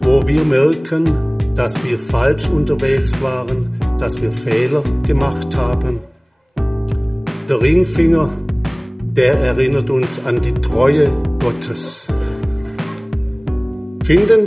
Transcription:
Already playing: upright bass E2
0.02 tine electric piano E3 B3 D4 G4, kick, closed hi-hat
0.22 kick
0.38 snare, clap, closed hi-hat
0.73 closed hi-hat
1.05 upright bass A1, tine electric piano A2 A3 D4 G4, kick, closed hi-hat
1.40 kick, closed hi-hat
1.75 snare, clap, closed hi-hat
2.09 upright bass A1, kick, closed hi-hat
2.43 upright bass G1, tine electric piano G2 G3 B3 F#4, kick, closed hi-hat
2.79 closed hi-hat
2.97 upright bass A1, kick
3.13 snare, clap, closed hi-hat
3.48 upright bass A#1, closed hi-hat
3.80 upright bass B1, tine electric piano B2 B3 D4 F#4, kick, closed hi-hat
4.17 upright bass A1, closed hi-hat
4.37 closed hi-hat
4.51 snare, clap, closed hi-hat
4.84 upright bass B1, tine electric piano B2 B3 D4 F#4, kick, closed hi-hat
5.04 kick
5.18 upright bass E2, tine electric piano E3 B3 D4 G4, closed hi-hat
5.53 tine electric piano E3 B3 D4 G4, kick, closed hi-hat
5.73 kick
6.56 upright bass A1, tine electric piano A2 A3 D4 G4, kick
6.92 kick
7.28 snare, clap
7.61 upright bass A1, kick
7.94 upright bass G1, tine electric piano G2 G3 B3 F#4, kick
8.49 upright bass A1, kick
8.65 snare, clap
8.99 upright bass A#1
9.32 upright bass B1, tine electric piano B2 B3 D4 F#4, kick
9.68 upright bass A1
10.03 snare, clap
10.36 upright bass B1, tine electric piano B2 B3 D4 F#4, kick
10.56 kick
10.69 upright bass E2, tine electric piano E3 B3 D4 G4
11.05 tine electric piano E3 B3 D4 G4, kick
11.25 kick
11.41 snare, clap
12.08 tine electric piano A2 A3 D4 G4, kick
12.43 kick
12.79 snare, clap
13.13 kick
13.46 tine electric piano G2 G3 B3 F#4, kick
14.01 kick
14.17 snare, clap

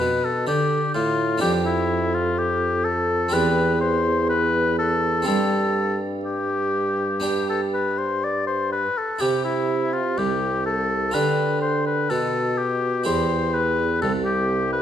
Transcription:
Already playing: harpsichord D4 F4, oboe B4
0.00 bassoon B2, harpsichord B2
0.25 oboe A4
0.47 harpsichord D3, bassoon D3, oboe G4
0.94 harpsichord A2, bassoon A2, oboe F4
1.38 harpsichord B3 D4 G4, oboe G4
1.42 harpsichord F2, bassoon F2
1.65 oboe E4
2.14 oboe F4
2.38 oboe G4
2.84 oboe A4
3.29 bassoon E2, harpsichord C4 E4 G4
3.33 harpsichord E2, oboe B4
3.81 oboe C5
4.29 oboe B4
4.78 oboe A4
5.22 harpsichord C4 E4 G4
5.27 bassoon G2, harpsichord G2, oboe A4
6.25 oboe G4
7.20 harpsichord B3 D4 G4
7.49 oboe A4
7.74 oboe B4
7.98 oboe C5
8.24 oboe D5
8.47 oboe C5
8.72 oboe B4
8.98 oboe A4
9.19 bassoon C3, harpsichord C3 E4 G4, oboe G4
9.44 oboe E4
9.93 oboe F4
10.18 harpsichord C2, bassoon C2, oboe G4
10.65 oboe A4
11.11 bassoon D3, harpsichord D3 F4 G4, oboe B4
11.61 oboe C5
11.86 oboe B4
12.10 harpsichord B2, bassoon B2, oboe A4
12.58 oboe G4
13.04 harpsichord E2 E4 G4, bassoon E2, oboe C5
13.54 oboe B4
14.02 harpsichord C2, bassoon C2, oboe A4
14.25 oboe G4
14.73 oboe B4

